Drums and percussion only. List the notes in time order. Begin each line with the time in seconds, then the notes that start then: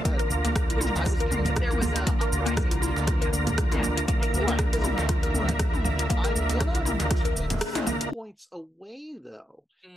0.05 kick, closed hi-hat, high conga, cabasa
0.19 closed hi-hat, cabasa
0.30 high conga, cabasa
0.45 closed hi-hat, djembe slap, muted conga, djembe tone, cabasa
0.56 kick, cross-stick, closed hi-hat, high conga, cabasa
0.70 closed hi-hat, cabasa
0.80 mid tom, muted conga, djembe tone, cabasa
0.96 djembe slap, cabasa
1.05 kick, cross-stick, closed hi-hat, high conga, low conga, cabasa
1.20 closed hi-hat, muted conga
1.31 mid tom, high conga, djembe bass, cabasa
1.45 closed hi-hat, djembe tone, low conga, cabasa
1.56 kick, cross-stick, closed hi-hat, muted conga, low conga, cabasa
1.71 mid tom, cabasa
1.81 low conga, djembe bass, cabasa
1.96 closed hi-hat, muted conga, djembe slap, high conga, cabasa
2.07 kick, closed hi-hat, high conga, cabasa
2.21 closed hi-hat, cabasa
2.32 high conga, cabasa
2.45 closed hi-hat, muted conga, cabasa
2.57 kick, cross-stick, closed hi-hat, high conga, low conga, cabasa
2.71 closed hi-hat, cabasa
2.82 djembe tone, cabasa
2.96 djembe slap, cabasa
3.08 kick, cross-stick, closed hi-hat, cabasa
3.21 closed hi-hat, muted conga, high conga, cabasa
3.33 cabasa
3.47 closed hi-hat, djembe tone, low conga, cabasa
3.57 kick, cross-stick, closed hi-hat, muted conga, cabasa
3.72 closed hi-hat, mid tom, djembe slap, cabasa
3.82 high conga, djembe bass, cabasa
3.97 closed hi-hat, muted conga, cabasa
4.08 kick, closed hi-hat, high conga, cabasa
4.23 closed hi-hat, cabasa
4.34 high conga, cabasa
4.48 closed hi-hat, djembe slap, muted conga, djembe tone, cabasa
4.58 kick, cross-stick, closed hi-hat, high conga, cabasa
4.73 closed hi-hat, cabasa
4.84 mid tom, muted conga, djembe tone, cabasa
4.98 djembe slap, cabasa
5.09 kick, cross-stick, closed hi-hat, high conga, low conga, cabasa
5.23 closed hi-hat, muted conga
5.34 mid tom, high conga, djembe bass, cabasa
5.49 closed hi-hat, djembe tone, low conga, cabasa
5.59 kick, cross-stick, closed hi-hat, muted conga, low conga, cabasa
5.74 mid tom, cabasa
5.85 low conga, djembe bass, cabasa
5.99 closed hi-hat, muted conga, djembe slap, high conga, cabasa
6.10 kick, closed hi-hat, high conga, cabasa
6.25 closed hi-hat, cabasa
6.36 high conga, cabasa
6.49 closed hi-hat, muted conga, djembe slap, djembe tone, cabasa
6.60 kick, cross-stick, closed hi-hat, high conga, low conga, cabasa
6.75 closed hi-hat, cabasa
6.86 mid tom, djembe tone, cabasa
6.99 closed hi-hat, djembe slap, cabasa
7.11 kick, cross-stick, closed hi-hat, cabasa
7.25 closed hi-hat, muted conga, high conga, cabasa
7.37 cabasa
7.50 closed hi-hat, djembe tone, low conga, cabasa
7.61 cross-stick, closed hi-hat, cabasa
7.75 closed hi-hat, mid tom, djembe slap, cabasa
7.86 high conga, djembe bass, cabasa
8.01 closed hi-hat, muted conga, cabasa